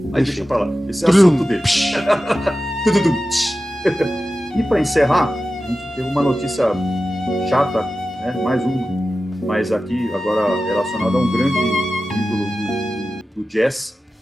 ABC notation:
X:1
M:4/4
L:1/8
Q:1/4=55
K:Db
V:1 name="Violin"
z2 f2 b2 a2 | g2 f2 g4 | z2 b2 d'2 a2 |]
V:2 name="Grand piano"
D,, [A,Dd]2 [A,Dd] D,, [_CFd]2 [CFd] | D,, [B,Gd]2 [B,Gd] G,, [B,Gd]2 [B,Gd] | G,, [B,Gd]2 [B,Gd] G,, [=A,Ge] _A,, [B,Gf] |]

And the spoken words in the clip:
Mas deixa pra lá. Esse é o assunto dele. e para encerrar, a gente teve uma notícia chata, né? Mais uma. Mas aqui, agora relacionada a um grande ídolo do, do, do jazz,